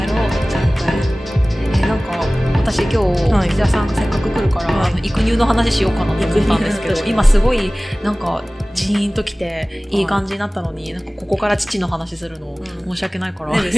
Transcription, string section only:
0.00 5.16 A3 medium
0.00 5.17 D4 medium
0.00 5.17 G4 medium
0.00 5.16 C5 medium
0.00 5.17 E5 medium
5.17 8.94 A3 medium
5.26 9.03 D4 medium
5.33 9.11 G4 medium
5.39 9.17 C5 medium
5.47 9.25 E5 medium

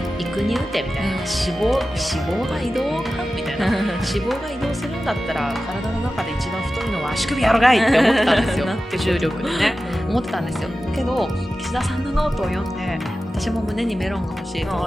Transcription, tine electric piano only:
0.00 0.81 G#3 medium
0.00 0.81 C4 medium
0.00 0.81 D#4 medium
0.00 0.81 F4 medium
2.11 3.12 F#3 medium
2.11 3.12 A#3 medium
2.11 3.12 D#4 medium
2.11 3.12 F4 medium
4.61 5.62 F3 medium
4.61 5.62 A#3 medium
4.61 5.62 C#4 medium
4.61 5.62 F4 medium
7.11 7.33 F3 medium
7.11 7.33 A#3 medium
7.11 7.34 C#4 medium
7.11 7.34 F4 medium
7.42 7.64 G#3 loud
7.42 7.64 A#3 loud
7.42 7.64 C4 loud
7.42 7.65 D#4 loud
8.36 8.58 G#3 loud
8.36 8.58 A#3 loud
8.36 8.58 C4 medium
8.36 8.58 D#4 loud
8.99 9.20 F#3 loud
8.99 9.21 A#3 loud
8.99 9.21 D#4 loud
8.99 9.21 F#4 medium
9.92 10.15 F#3 medium
9.92 10.15 A#3 medium
9.92 10.15 D#4 medium
9.92 10.15 F#4 loud
10.24 10.68 F#3 medium
10.24 10.68 A#3 medium
10.24 10.68 D#4 medium
10.24 10.69 F4 medium
10.87 11.74 F#3 medium
10.87 11.74 A#3 medium
10.87 11.75 D#4 medium
10.87 11.75 F#4 medium
12.43 12.65 F#3 medium
12.43 12.65 A#3 medium
12.43 12.65 D#4 medium
12.43 12.66 F#4 medium
12.74 13.18 F#3 medium
12.74 13.18 A#3 medium
12.74 13.18 D#4 medium
12.74 13.19 F#4 medium
13.37 14.24 F#3 medium
13.37 14.25 A#3 medium
13.37 14.00 D#4 medium
13.37 14.00 F#4 medium
14.00 14.14 G#5 medium
14.16 14.30 A#5 medium
14.32 14.46 F#4 soft
14.32 14.46 C5 medium
14.32 14.60 F#5 medium
14.47 14.62 F4 medium
14.47 14.62 A#4 medium
14.63 14.78 D#4 medium
14.63 14.77 G#4 medium
14.63 14.84 D#5 medium
14.78 14.84 C#4 soft
14.78 14.84 F#4 medium

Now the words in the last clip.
育乳ってみたいな。脂肪脂肪が移動みたいな。脂肪が移動するんだったら体の中で一番太いのは足首やろがいって思ってたんですよ。重力でね、うん、思ってたんですよ、うん、けど岸田さんのノートを読んで私も胸にメロンが欲しいと思って。